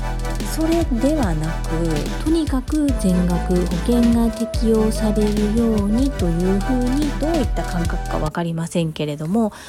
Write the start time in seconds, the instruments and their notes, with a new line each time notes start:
Already playing: sub bass E1, supersaw synth E4 B4 D5 F#5 G5 A5
0.19 closed hi-hat
0.25 closed hi-hat
0.30 closed hi-hat
0.35 closed hi-hat
0.40 snare, closed hi-hat, ride
0.61 closed hi-hat
0.72 sub bass E1, supersaw synth E4 B4 D5 F#5 B5, snare
0.81 kick, closed hi-hat
1.02 closed hi-hat
1.06 closed hi-hat
1.09 closed hi-hat
1.23 sub bass E1, supersaw synth E4 B4 D5 F#5 G5 A5, kick, closed hi-hat, ride
1.44 closed hi-hat
1.64 closed hi-hat
1.85 closed hi-hat
1.91 closed hi-hat
1.96 snare, closed hi-hat
2.01 closed hi-hat
2.06 snare, closed hi-hat, ride
2.26 kick, snare, closed hi-hat
2.47 kick, closed hi-hat
2.68 kick, closed hi-hat
2.72 closed hi-hat
2.75 closed hi-hat
2.88 sub bass A1, supersaw synth A3 G4 B4 C5 A5, soft synth lead E5, kick, closed hi-hat, ride
3.09 closed hi-hat
3.30 soft synth lead F#5, closed hi-hat
3.51 closed hi-hat
3.56 closed hi-hat
3.62 closed hi-hat
3.66 closed hi-hat
3.71 snare, closed hi-hat, ride
3.92 soft synth lead E5, closed hi-hat
4.03 sub bass A1, supersaw synth A3 G4 B4 C5 B5, snare
4.12 kick, closed hi-hat
4.23 soft synth lead E5
4.33 closed hi-hat
4.37 closed hi-hat
4.40 closed hi-hat
4.54 sub bass G1, supersaw synth G3 G4 B4 F#5 A5, soft synth lead D5, kick, closed hi-hat, ride
4.75 closed hi-hat
4.95 soft synth lead E5, closed hi-hat
5.16 closed hi-hat
5.22 closed hi-hat
5.27 snare, closed hi-hat
5.32 closed hi-hat
5.37 snare, closed hi-hat, ride
5.57 soft synth lead D5, kick, snare, closed hi-hat
5.68 sub bass G1, supersaw synth G3 G4 B4 F#5 B5
5.78 kick, closed hi-hat
5.89 soft synth lead D5
5.99 kick, closed hi-hat
6.02 closed hi-hat
6.06 closed hi-hat
6.19 sub bass E1, supersaw synth E4 B4 F#5 G5 A5, soft synth lead F#5, kick, closed hi-hat, ride
6.40 closed hi-hat
6.61 soft synth lead G5, closed hi-hat
6.81 closed hi-hat
6.87 closed hi-hat
6.92 closed hi-hat
6.97 closed hi-hat
7.02 snare, closed hi-hat, ride
7.23 soft synth lead F#5, closed hi-hat
7.34 sub bass E1, supersaw synth E4 B4 D5 F#5 G5 B5, snare
7.43 kick, closed hi-hat
7.54 soft synth lead F#5
7.64 closed hi-hat
7.68 closed hi-hat
7.71 closed hi-hat
7.85 sub bass E1, supersaw synth E4 B4 D5 F#5 G5 A5, soft synth lead G5, kick, closed hi-hat, ride
8.06 closed hi-hat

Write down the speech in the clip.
それではなくとにかく全額保険が適用されるようにというふうにどういった感覚か分かりませんけれども